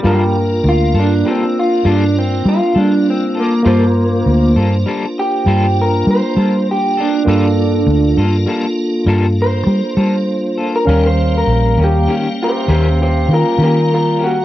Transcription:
<<
  \new Staff \with { instrumentName = "Clean electric guitar" } { \time 12/8 \key g \minor \tempo 4. = 66 g8 r8 f'8 d'8 c'8 f'8 d'8 c'8 f'8 d'8 c'8 bes8~ | bes4. r4 g'4 bes'8 c''4 g'8 d'8~ | d'4. r2 c''2~ c''16 bes'16~ | bes'16 c''8 bes'8. g'8 r8 <g' c''>8 <g' c''>8 <g' c''>8 <f' bes'>8 <f' bes'>8 <f' bes'>8 fis'8 | }
  \new Staff \with { instrumentName = "Tine electric piano" } { \time 12/8 \key g \minor <bes f' bes'>1. | <bes f' c''>1. | <bes f' a'>1. | <g des' f''>1. | }
  \new Staff \with { instrumentName = "Clean electric guitar" } { \time 12/8 \key g \minor <g bes f' a'>8 r4 <bes f' a'>8 <g bes f' a'>8 r8 <g bes f' a'>8 r4 <bes f' a'>8 r8 <bes f' a'>8 | <g bes f' a'>8 r4 <bes f' a'>8 <g bes f' a'>8 r8 <g bes f' a'>8 r4 <bes f' a'>8 r8 <bes f' a'>8 | <g bes f' a'>8 r4 <bes f' a'>8 <g bes f' a'>8 r8 <g bes f' a'>8 r4 <bes f' a'>8 r8 <bes f' a'>8 | <ees bes des' g'>8 r4 <bes des' g'>8 <ees bes des' g'>8 r8 <ees bes des' g'>8 r4 <bes des' g'>8 r8 <bes des' g'>8 | }
  \new Staff \with { instrumentName = "Tonewheel organ" } { \time 12/8 \key g \minor <bes d' f'>1. | <bes d' f'>1. | <bes d' f'>1. | <g bes des' f''>1. | }
  \new Staff \with { instrumentName = "Fingered electric bass" } { \clef bass \time 12/8 \key g \minor g,4 d,8 g,8 r4 g,4 g16 r16 g4. | g,4 d,8 g,8 r4 g,4 g16 r16 g4. | g,4 d,8 g,8 r4 g,4 g16 r16 g4. | ees,4 bes,,8 ees,8 r4 ees,4 ees16 r16 ees4. | }
>>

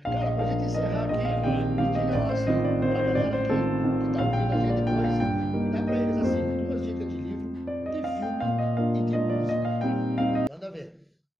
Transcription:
<<
  \new Staff \with { instrumentName = "Grand piano" } { \time 3/4 \key bes \major \tempo 4 = 172 f''8 ees''8 f''4 ees''8 d''8 | ees''8 f''8 g''4 f''8 ees''8 | d''8 c''8 ees''8 d''8 c''8 c''8 | d''8 c''8 a'2 |
f''8 g''8 f''8 d''8 g''8 f''8 | g''2 ees''4 | c''2.~ | c''4 d''8 ees''8 f''8 g''8 |
f''8 ees''8 f''4 ees''8 d''8 | ees''8 f''8 g''4 f''8 ees''8 | }
  \new Staff \with { instrumentName = "Grand piano" } { \time 3/4 \key bes \major bes,,4 <f d' bes'>4 <f d' bes'>4 | bes,,4 <ees c' g'>4 <ees c' g'>4 | a,,4 <ees c' f'>4 <ees c' f'>4 | a,,4 <ees c' f'>4 <ees c' f'>4 |
bes,,4 <d bes f'>4 <d bes f'>4 | g,4 <g bes ees'>4 <g bes ees'>4 | <f, a c' f'>2.~ | <f, a c' f'>2. |
bes,4 <bes d' f'>4 <bes d' f'>4 | bes,4 <g c' ees'>4 <g c' ees'>4 | }
>>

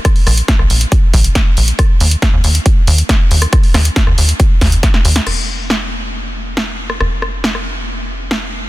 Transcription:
<<
  \new Staff \with { instrumentName = "Analog synth bass" } { \clef bass \time 4/4 \key ees \major \tempo 4 = 138 r8 bes,,16 r8 bes,,16 bes,,16 r8. bes,,16 r8. bes,,16 r16 | r8 ees,16 r8 ees,16 ees,16 r8. ees,16 r8. ees,16 r16 | r8 ees,16 r8 ees,16 ees,16 r8. ees,16 r8. ees,16 r16 | f,,1 |
f,,1 | }
  \new DrumStaff \with { instrumentName = "Drums" } \drummode { \time 4/4 <hh bd ss>16 hho16 <hho ss>16 hh16 <hh bd sn>16 ss16 hho16 hh16 <hh bd>8 <hho bd>16 hh16 <hh bd sn>8 hho16 hh16 | <hh bd ss>8 hho16 hh16 <hh bd sn>8 hho16 hh16 <hh bd>8 hho16 hh16 <hh bd sn>8 hho16 <hh ss>16 | <hh bd ss>16 hho16 <hho ss sn>16 hh16 <hh bd sn>16 ss16 hho16 hh16 <hh bd>8 <hho bd sn>16 hh16 <hh bd sn>16 sn16 hho16 <hh sn>16 | <cymc ss>4 sn4 r4 sn8. ss16 |
ss8 ss8 sn16 ss8. r4 sn4 | }
>>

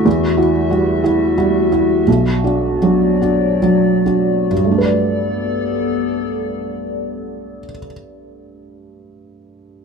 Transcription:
<<
  \new Staff \with { instrumentName = "Ambient pad" } { \time 3/4 \key g \major \tempo 4 = 67 << { <g e''>2. | <fis d''>2. | <b d''>2.~ | <b d''>2. | } \\ { fis'2.~ | fis'2. | a'2.~ | a'2. | } >> }
  \new Staff \with { instrumentName = "Felt piano" } { \time 3/4 \key g \major e,8 <e' fis'>8 <g e' fis'>8 <e' fis'>8 <g e' fis'>8 <e' fis'>8 | b,,8 <d' fis'>8 <fis d' fis'>8 <d' fis'>8 <fis d' fis'>8 <d' fis'>8 | <g, g a d' b' d''>2.~ | <g, g a d' b' d''>2. | }
>>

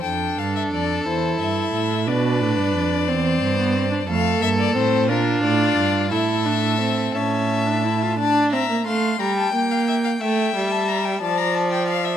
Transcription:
<<
  \new Staff \with { instrumentName = "Violin" } { \time 6/8 \key d \minor \tempo 4. = 59 g''8 f''16 e''16 d''8 c''8 e''4 | d''2. | f''8 e''16 d''16 c''8 bes'8 d''4 | e''4. a''4. |
a''8 bes''8 c'''8 bes''16 a''16 g''16 f''16 e''16 f''16 | g''8. a''16 bes''16 g''16 a''16 bes''16 a''16 g''16 f''16 e''16 | }
  \new Staff \with { instrumentName = "Violin" } { \time 6/8 \key d \minor a'2. | b'4. c''4. | a'4. f'4. | a'4. e''4. |
d''8 e''8 f''8 g''4. | e''4. d''4. | }
  \new Staff \with { instrumentName = "Viola" } { \time 6/8 \key d \minor d'4. e'4. | d'4. c'8. b16 c'16 d'16 | a8 bes8 c'8 d'4. | e'8 d'8 c'8 cis'8. d'16 e'16 f'16 |
d'8 c'16 bes16 a8 g8 bes4 | a8 g4 f4. | }
  \new Staff \with { instrumentName = "Cello" } { \clef bass \time 6/8 \key d \minor f,8 g,8 f,8 e,8 g,8 a,8 | b,8 a,16 g,16 f,8 e,8 g,4 | f,8 g,8 a,8 bes,8 a,8 g,8 | a,4. a,4. |
r2. | r2. | }
>>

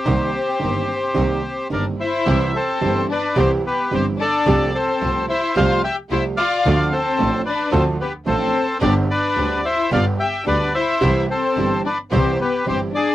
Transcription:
<<
  \new Staff \with { instrumentName = "Bandoneon" } { \time 4/4 \key c \minor \tempo 4 = 109 <g' c''>2. <bes' d''>8 <c'' e''>8~ | \key c \major <c'' e''>8 <a' c''>4 <b' d''>8 <g' c''>8 <g' b'>8 <g' c''>8 <a' d''>8~ | <a' d''>8 <a' c''>4 <c'' e''>8 <c'' f''>8 <e'' g''>8 <c'' e''>8 <d'' f''>8~ | <d'' f''>8 <a' c''>4 <b' d''>8 <a' c''>8 <g' b'>8 <a' c''>4 |
<g' d''>8 <b' d''>4 <c'' e''>8 <d'' f''>8 <e'' g''>8 <b' d''>8 <c'' e''>8~ | <c'' e''>8 <a' c''>4 <b' d''>8 <g' c''>8 <g' b'>8 <g' c''>8 <aes' d''>8 | }
  \new Staff \with { instrumentName = "String section" } { \time 4/4 \key c \minor <c' ees' bes'>8 r8 <c' ees' bes'>8 r8 <c' ees' bes'>8 r8 <c' ees' bes'>8 r8 | \key c \major <c' e' g'>8 r8 <c' e' g'>8 r8 <c' e' g'>8 r8 <c' e' g'>8 r8 | <a f' g'>8 r8 <a f' g'>8 r8 <a f' g'>8 r8 <a f' g'>8 r8 | <a d' f'>8 r8 <a d' f'>8 r8 <a d' f'>8 r8 <a d' f'>8 r8 |
<c' d' g'>8 r8 <c' d' g'>8 r8 <b d' g'>8 r8 <b d' g'>8 r8 | <c' e' g'>8 r8 <c' e' g'>8 r8 <c' e' g'>8 r8 <c' e' g'>8 r8 | }
  \new Staff \with { instrumentName = "Violin section" } { \time 4/4 \key c \minor c'2. d'8 e'8~ | \key c \major e'8 c'4 d'8 c'8 b8 c'8 d'8~ | d'8 c'4 e'8 f'8 g'8 e'8 f'8~ | f'8 c'4 d'8 c'8 b8 c'4 |
d'8 d'4 e'8 f'8 g'8 d'8 e'8~ | e'8 c'4 d'8 c'8 b8 c'8 d'8 | }
  \new Staff \with { instrumentName = "Grand piano" } { \clef bass \time 4/4 \key c \minor <c, c ees bes c' g'>8 r8 <g,, g, ees bes c' g'>8 r8 <c, c ees bes c' g'>8 r8 <g,, g, ees bes c' g'>8 r8 | \key c \major <c, c e g c' g'>8 r8 <g,, g, e g c' g'>8 r8 <c, c e g c' g'>8 r8 <g,, g, e g c' g'>8 r8 | <c, c f a c' g'>8 r8 <c, c f a c' g'>8 r8 <c, c f a c' g'>8 r8 <c, c f a c' g'>8 r8 | <d, d f a d' a'>8 r8 <a,, a, f a d' a'>8 r8 <d, d f a d' a'>8 r8 <a,, a, f a d' a'>8 r8 |
<g,, g, d g c' g'>8 r8 <d, d g c' g'>8 r8 <g,, g, d g b g'>8 r8 <d, d g b g'>8 r8 | <c, c e g c' g'>8 r8 <g,, g, e g c' g'>8 r8 <c, c e g c' g'>8 r8 <g,, g, e g c' g'>8 r8 | }
  \new Staff \with { instrumentName = "Double bass" } { \clef bass \time 4/4 \key c \minor c,8 r8 g,,8 r8 c,8 r8 g,,8 r8 | \key c \major c,8 r8 g,,8 r8 c,8 r8 g,,8 r8 | c,8 r8 c,8 r8 c,8 r8 c,8 r8 | d,8 r8 a,,8 r8 d,8 r8 a,,8 r8 |
g,,8 r8 d,8 r8 g,,8 r8 d,8 r8 | c,8 r8 g,,8 r8 c,8 r8 g,,8 r8 | }
>>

